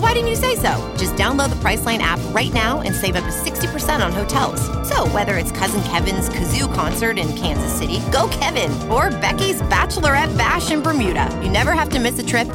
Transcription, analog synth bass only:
X:1
M:4/4
L:1/16
Q:"Swing 16ths" 1/4=96
K:Eblyd
V:1 name="Analog synth bass" clef=bass
E,,3 D,, z3 E,,4- E,, z3 A,,, | B,,,3 C,, z3 B,,,4- B,,, z2 A,,,2 | B,,,3 A,,, z3 B,,,4- B,,, z3 D,, | E,,3 F,, z3 E,,4- E,, z2 D,,2 |
E,,3 D,, z3 E,,4- E,, z3 A,,, |]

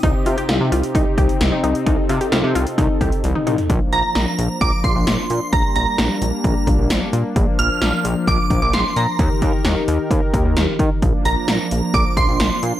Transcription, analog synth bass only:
X:1
M:4/4
L:1/16
Q:1/4=131
K:Bb
V:1 name="Analog synth bass" clef=bass
C,, z C, z C,, C, C,, z C,, z C,, z C,, z C,, z | C,, z C, z C,, C, C,, z C,, z C,, z C,, z C,, z | B,,, z B,,, z B,,, z B,,, z B,,, z B,,, B,,, B,,, z B,, z | B,,, z B,,, z B,,, z B,,, z B,,, z B,,, B,,, B,,, z B,, z |
B,,, z B,,, z B,,, z B,,, z B,,, z B,,, B,,, B,,, z B,, z | E,, z E,, z E,, z E,, z E,, z E,, E,, E,, z E, z | B,,, z B,,, z B,,, z B,,, z B,,, z B,,, B,,, B,,, z B,, z |]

